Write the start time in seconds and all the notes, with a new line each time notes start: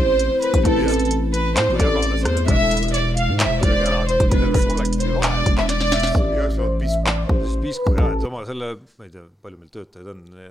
Already playing: A1 A3 C4 E4 C5
0.19 closed hi-hat
0.42 B4, closed hi-hat
0.54 A1, kick, closed hi-hat
0.63 A1 A3 C4 E4 A4 B4, kick, closed hi-hat
0.88 A4, closed hi-hat, open hi-hat
0.94 closed hi-hat
0.99 closed hi-hat
1.05 closed hi-hat
1.11 closed hi-hat
1.34 B4, closed hi-hat
1.57 A2 C5, clap, closed hi-hat
1.68 A1
1.79 A1 A4 D5, kick, closed hi-hat
2.02 closed hi-hat
2.25 E2 C5, cross-stick, closed hi-hat
2.37 closed hi-hat
2.46 E1 B2 G#3 E4 E5, kick, closed hi-hat
2.71 closed hi-hat
2.77 closed hi-hat
2.83 closed hi-hat
2.88 closed hi-hat
2.94 D5, closed hi-hat
3.17 F5, closed hi-hat
3.28 G#2
3.39 C5 E5, clap, closed hi-hat
3.46 E1
3.63 E1 D5, kick, closed hi-hat
3.86 closed hi-hat
4.09 C5, closed hi-hat
4.20 E1, kick, closed hi-hat
4.30 E1 G#3 B3 D4 B4, kick, closed hi-hat
4.54 E1 B4, kick, closed hi-hat, open hi-hat
4.62 closed hi-hat
4.70 closed hi-hat
4.77 closed hi-hat
4.85 closed hi-hat
4.93 closed hi-hat
5.00 C5, closed hi-hat
5.23 D5, clap, closed hi-hat
5.46 E1, kick, closed hi-hat
5.58 E5, clap
5.69 D5, snare, closed hi-hat
5.80 snare
5.92 E5, snare, closed hi-hat
6.00 snare, closed hi-hat
6.07 closed hi-hat
6.15 A1 D5, kick
6.61 C5
6.83 E5
7.06 D5, clap
7.29 A1 C5, kick
7.75 B4
7.87 A1, kick
7.98 A1 A4, kick
8.21 A4